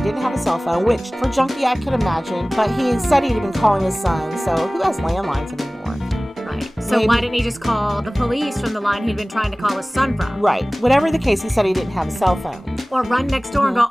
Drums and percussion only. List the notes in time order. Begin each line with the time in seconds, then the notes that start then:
0.21 closed hi-hat
0.47 snare, clap, closed hi-hat
0.73 closed hi-hat
0.98 closed hi-hat
1.24 kick, closed hi-hat
1.49 snare, clap, closed hi-hat
1.75 closed hi-hat
2.01 kick, closed hi-hat
2.26 closed hi-hat
2.52 snare, clap, closed hi-hat
2.79 closed hi-hat
3.04 kick, closed hi-hat
3.29 kick, closed hi-hat
3.55 snare, clap, closed hi-hat
3.80 closed hi-hat
4.05 kick, closed hi-hat
4.31 closed hi-hat
4.58 snare, clap, closed hi-hat
4.84 closed hi-hat
5.09 kick, closed hi-hat
5.34 kick, closed hi-hat
5.59 snare, clap, closed hi-hat
5.85 open hi-hat
6.11 kick, closed hi-hat
6.36 closed hi-hat
6.62 snare, clap, closed hi-hat
6.88 closed hi-hat
7.13 kick, closed hi-hat
7.39 kick, closed hi-hat
7.64 snare, clap, closed hi-hat
7.89 closed hi-hat
8.15 kick, closed hi-hat
8.40 closed hi-hat
8.67 snare, clap, closed hi-hat
8.93 closed hi-hat
9.18 closed hi-hat
9.44 kick, closed hi-hat
9.69 snare, clap, closed hi-hat
9.96 closed hi-hat
10.21 kick, closed hi-hat
10.46 closed hi-hat
10.73 snare, clap, closed hi-hat
10.99 closed hi-hat
11.24 kick, closed hi-hat
11.50 kick, closed hi-hat
11.75 snare, clap, closed hi-hat
12.02 closed hi-hat
12.26 kick, closed hi-hat
12.53 closed hi-hat
12.79 snare, clap, closed hi-hat
13.04 closed hi-hat
13.29 kick, closed hi-hat
13.55 kick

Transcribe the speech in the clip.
Didn't have a cell phone, which for Junkie I could imagine, but he said he'd been calling his son, so who has landlines anymore? Right. So Maybe- why didn't he just call the police from the line he'd been trying to call his son from? Right. Whatever the case, he said he didn't have a cell phone. Or run next door and mm-hmm.